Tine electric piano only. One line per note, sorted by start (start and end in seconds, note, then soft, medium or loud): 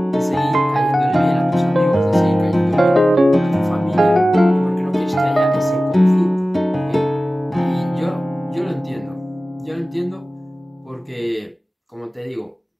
0.37 0.54 A5 medium
0.55 0.73 C6 medium
0.76 0.93 G#5 medium
0.94 1.12 F#5 medium
1.16 1.70 F5 medium
1.76 1.94 C5 medium
1.96 2.50 A#4 medium
2.78 2.95 F4 medium
2.78 2.95 C5 medium
2.78 2.95 C#5 medium
2.78 2.95 F5 medium
2.96 3.14 D#4 medium
2.96 3.14 G#4 medium
2.96 3.14 C5 medium
2.96 3.14 D#5 medium
3.17 3.35 C#4 medium
3.17 3.35 F4 medium
3.17 3.35 G#4 medium
3.17 3.34 C#5 medium
3.98 4.15 G#4 medium
3.98 4.15 D#5 medium
3.98 4.15 F5 medium
3.98 4.15 G#5 medium
4.16 4.34 F#4 medium
4.16 4.34 F#5 medium
4.38 4.49 F4 medium
4.38 4.48 F5 medium
5.17 5.35 F5 medium
5.36 5.91 D#5 medium